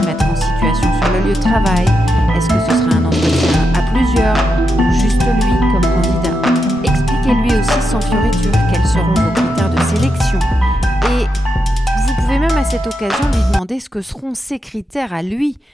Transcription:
Already playing: G3 B3 E4 B4 E5 E6
0.00 G3, closed hi-hat
0.20 D1 D3 F3 D4 A4 G5 G6, closed hi-hat
0.41 A5 A6, closed hi-hat
0.62 A3 B5 B6
0.83 D1 D4 G5 G6, closed hi-hat
1.04 D5, clap
1.24 D4
1.35 closed hi-hat
1.45 A3 A5 A6
1.56 D1
1.66 F3, closed hi-hat
1.76 closed hi-hat
1.87 A1 A2 C3 B3 G5 G6, closed hi-hat
2.07 C2 A5 A6, closed hi-hat
2.18 A1
2.28 E3 B5 B6
2.49 A2 A3 E5 E6, closed hi-hat
2.70 B3, cross-stick, clap, closed hi-hat
2.91 E2 A3, closed hi-hat
3.12 E3, snare
3.17 snare
3.22 snare, closed hi-hat
3.28 snare, closed hi-hat
3.33 C3, snare, closed hi-hat, open hi-hat
3.38 snare
3.43 snare
3.48 snare
3.53 E1 E3 G4 G5 G6, closed hi-hat
3.74 A5 A6, closed hi-hat
3.95 B1 B3 B5 B6
4.16 G1 E4 G5 G6, closed hi-hat
4.37 E5, clap
4.58 E4
4.68 closed hi-hat
4.79 B3 A5 A6
4.89 E1
4.99 G3, closed hi-hat
5.10 G1, closed hi-hat
5.20 E1 E3 G5 G6, closed hi-hat
5.41 A5 A6, closed hi-hat
5.52 G1
5.62 B3 B5 B6
5.83 E4 E5 E6, closed hi-hat
6.04 B1 E5, closed hi-hat
6.14 G1
6.24 E4, closed hi-hat
6.45 B3, clap
6.56 closed hi-hat
6.63 G3, closed hi-hat
6.70 closed hi-hat
6.87 D1 D3 F3 D4 A4 G5 G6, closed hi-hat
7.08 A5 A6, closed hi-hat
7.28 A3 B5 B6
7.49 D1 D4 G5 G6, closed hi-hat
7.70 D5, clap
7.91 D4
8.01 closed hi-hat
8.12 A3 A5 A6
8.22 D1
8.32 F3, closed hi-hat
8.43 closed hi-hat
8.53 A1 A2 C3 B3 G5 G6, closed hi-hat
8.74 C2 A5 A6, closed hi-hat
8.85 A1
8.95 E3 B5 B6
9.16 A2 A3 E5 E6, closed hi-hat
9.37 B3, cross-stick, clap, closed hi-hat
9.58 E2 A3, closed hi-hat
9.78 E3, clap
9.89 closed hi-hat
9.96 C3, closed hi-hat, open hi-hat
10.03 closed hi-hat
10.20 E1 G5 G6, closed hi-hat
10.41 B1 A5 A6, closed hi-hat
10.51 B1
10.61 B5 B6
10.72 D1
10.83 G1 G5 G6, closed hi-hat
11.04 clap
11.35 closed hi-hat
11.45 A5 A6
11.56 E1
11.66 closed hi-hat
11.76 closed hi-hat
11.87 G5 G6, closed hi-hat
11.97 G1
12.08 E1 A5 A6, closed hi-hat
12.18 G1
12.28 B5 B6
12.49 E5 E6, closed hi-hat
12.60 B1
12.70 G1, closed hi-hat
12.91 closed hi-hat
13.12 clap
13.22 E1, closed hi-hat
13.33 B1, closed hi-hat, open hi-hat
13.54 D1 G5 G6, closed hi-hat

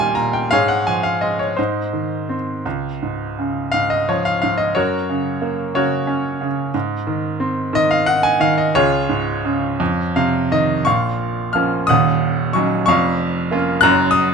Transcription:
Already playing: D#2 A#2 D#3 G3 G4 A#4 D#5 F5 G5
0.00 G#5
0.15 A#2 A#5
0.33 G5
0.51 G#2 G#4 C#5 F5
0.68 F#5
0.87 F3 G#5
1.03 F5
1.21 G#3 D#5
1.39 C#5
1.57 G#2 D#4 C5
1.93 D#3
2.29 C4
2.65 C#2
3.02 G#2
3.39 C#3
3.72 G#2 F5
3.90 D#5
4.09 F3 C#5
4.25 F5
4.42 G#2 F5
4.58 D#5
4.75 F#2 F#4 A#4 C#5
5.09 C#3
5.42 A#3
5.75 C#3 F#4 A#4 C#5
6.07 C#4
6.41 C#3
6.74 G#2
7.07 D#3
7.40 C4
7.73 D#3 D#5
7.91 F5
8.06 D#4 F#5
8.23 G#5
8.40 D#3 F5
8.58 D#5
8.75 C#2 F4 G#4 C#5
9.09 G#2
9.45 C#3
9.80 F2
10.16 C3 F5
10.52 D#3 D#5
10.85 A#1 A#2 F5 C#6
11.53 F3 A#3 C#4 F6
11.87 D#1 D#2 F#5 D#6
12.53 F#3 C#4 D#4 C#6
12.86 F1 F2 F5 C#6
13.51 A#3 C#4 F4
13.81 F#1 F#2 A#5 F#6
14.11 D#6

